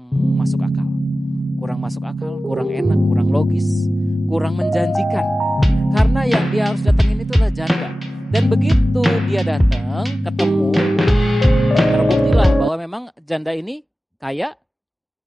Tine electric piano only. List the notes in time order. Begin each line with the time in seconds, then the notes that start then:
0.12 C#3 F3
0.20 G#3 C4
2.22 A#4
2.44 G#4
2.56 G4
2.79 F4
2.85 G#2 D#3
2.90 G3 A#3
2.96 C4
4.61 D#5
4.73 F5
4.95 G5
5.18 G#5
5.40 A#5
5.58 C#3 F3
5.66 G#3 C4
8.31 G#2 D#3
8.37 G3 A#3
8.42 C4
10.39 G3 D#4 G4
10.74 G4
10.97 G#4
11.07 G#3 G#4
11.41 C#3 G#3 A#3 C4 C5
11.71 D5
11.75 D#4 D#5
12.09 C#4 C#5
12.43 C#4 C#5